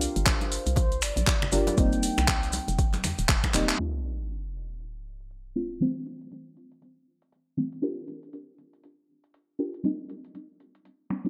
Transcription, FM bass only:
0, 0, Header, 1, 2, 480
1, 0, Start_track
1, 0, Tempo, 504202
1, 1693, Time_signature, 4, 2, 24, 8
1, 10756, End_track
2, 0, Start_track
2, 0, Title_t, "FM bass"
2, 0, Program_c, 0, 39
2, 154, Note_on_c, 0, 31, 99
2, 549, Note_off_c, 0, 31, 0
2, 633, Note_on_c, 0, 36, 87
2, 971, Note_on_c, 0, 31, 96
2, 986, Note_off_c, 0, 36, 0
2, 1061, Note_off_c, 0, 31, 0
2, 1113, Note_on_c, 0, 34, 93
2, 1175, Note_off_c, 0, 34, 0
2, 1450, Note_on_c, 0, 31, 102
2, 1618, Note_off_c, 0, 31, 0
2, 1693, Note_on_c, 0, 29, 100
2, 1989, Note_off_c, 0, 29, 0
2, 2074, Note_on_c, 0, 36, 102
2, 2469, Note_off_c, 0, 36, 0
2, 2554, Note_on_c, 0, 29, 89
2, 2892, Note_on_c, 0, 41, 93
2, 2906, Note_off_c, 0, 29, 0
2, 2981, Note_off_c, 0, 41, 0
2, 3033, Note_on_c, 0, 27, 94
2, 3095, Note_off_c, 0, 27, 0
2, 3132, Note_on_c, 0, 29, 82
2, 3221, Note_off_c, 0, 29, 0
2, 3372, Note_on_c, 0, 27, 88
2, 3538, Note_off_c, 0, 27, 0
2, 10756, End_track
0, 0, End_of_file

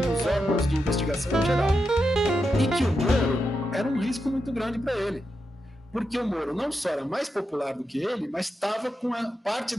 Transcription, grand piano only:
0, 0, Header, 1, 2, 480
1, 0, Start_track
1, 0, Tempo, 277393
1, 1483, Time_signature, 4, 2, 24, 8
1, 14153, End_track
2, 0, Start_track
2, 0, Title_t, "Grand piano"
2, 0, Program_c, 0, 0
2, 823, Note_on_c, 0, 53, 68
2, 833, Note_on_c, 0, 58, 63
2, 844, Note_on_c, 0, 63, 62
2, 845, Note_on_c, 0, 68, 60
2, 862, Note_on_c, 0, 73, 67
2, 988, Note_off_c, 0, 53, 0
2, 993, Note_off_c, 0, 58, 0
2, 998, Note_off_c, 0, 63, 0
2, 999, Note_off_c, 0, 68, 0
2, 1007, Note_off_c, 0, 73, 0
2, 1502, Note_on_c, 0, 53, 64
2, 1504, Note_on_c, 0, 58, 57
2, 1509, Note_on_c, 0, 63, 62
2, 1510, Note_on_c, 0, 68, 53
2, 1518, Note_on_c, 0, 72, 67
2, 1757, Note_off_c, 0, 53, 0
2, 1758, Note_off_c, 0, 58, 0
2, 1761, Note_off_c, 0, 63, 0
2, 1762, Note_off_c, 0, 68, 0
2, 1766, Note_off_c, 0, 72, 0
2, 2271, Note_on_c, 0, 55, 56
2, 2272, Note_on_c, 0, 60, 57
2, 2276, Note_on_c, 0, 65, 55
2, 2283, Note_on_c, 0, 73, 62
2, 2290, Note_on_c, 0, 70, 57
2, 2432, Note_off_c, 0, 55, 0
2, 2432, Note_off_c, 0, 60, 0
2, 2434, Note_off_c, 0, 65, 0
2, 2437, Note_off_c, 0, 73, 0
2, 2441, Note_off_c, 0, 70, 0
2, 3894, Note_on_c, 0, 56, 52
2, 3897, Note_on_c, 0, 67, 53
2, 3898, Note_on_c, 0, 61, 57
2, 3911, Note_on_c, 0, 72, 50
2, 3915, Note_on_c, 0, 75, 61
2, 4153, Note_off_c, 0, 56, 0
2, 4155, Note_off_c, 0, 67, 0
2, 4156, Note_off_c, 0, 61, 0
2, 4162, Note_off_c, 0, 72, 0
2, 4164, Note_off_c, 0, 75, 0
2, 4381, Note_on_c, 0, 53, 51
2, 4385, Note_on_c, 0, 58, 49
2, 4393, Note_on_c, 0, 63, 51
2, 4402, Note_on_c, 0, 68, 50
2, 4409, Note_on_c, 0, 75, 62
2, 4637, Note_off_c, 0, 53, 0
2, 4639, Note_off_c, 0, 58, 0
2, 4643, Note_off_c, 0, 63, 0
2, 4648, Note_off_c, 0, 68, 0
2, 4651, Note_off_c, 0, 75, 0
2, 5126, Note_on_c, 0, 46, 59
2, 5235, Note_on_c, 0, 58, 55
2, 5347, Note_on_c, 0, 61, 62
2, 5449, Note_on_c, 0, 68, 57
2, 5559, Note_on_c, 0, 60, 71
2, 5851, Note_on_c, 0, 75, 40
2, 5965, Note_on_c, 0, 79, 39
2, 6120, Note_on_c, 0, 82, 37
2, 6272, Note_on_c, 0, 85, 36
2, 6441, Note_on_c, 0, 89, 34
2, 6637, Note_on_c, 0, 92, 29
2, 6836, Note_on_c, 0, 96, 32
2, 7053, Note_on_c, 0, 99, 29
2, 11660, Note_off_c, 0, 46, 0
2, 11713, Note_off_c, 0, 75, 0
2, 11714, Note_off_c, 0, 58, 0
2, 11770, Note_off_c, 0, 61, 0
2, 11770, Note_off_c, 0, 79, 0
2, 11822, Note_off_c, 0, 68, 0
2, 11848, Note_off_c, 0, 82, 0
2, 11876, Note_off_c, 0, 60, 0
2, 11924, Note_off_c, 0, 85, 0
2, 12008, Note_off_c, 0, 89, 0
2, 12106, Note_off_c, 0, 92, 0
2, 12206, Note_off_c, 0, 96, 0
2, 12314, Note_off_c, 0, 99, 0
2, 14153, End_track
0, 0, End_of_file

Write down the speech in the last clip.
nos órgãos de investigação em geral. E que o Moro era um risco muito grande para ele. Porque o Moro não só era mais popular do que ele, mas estava com parte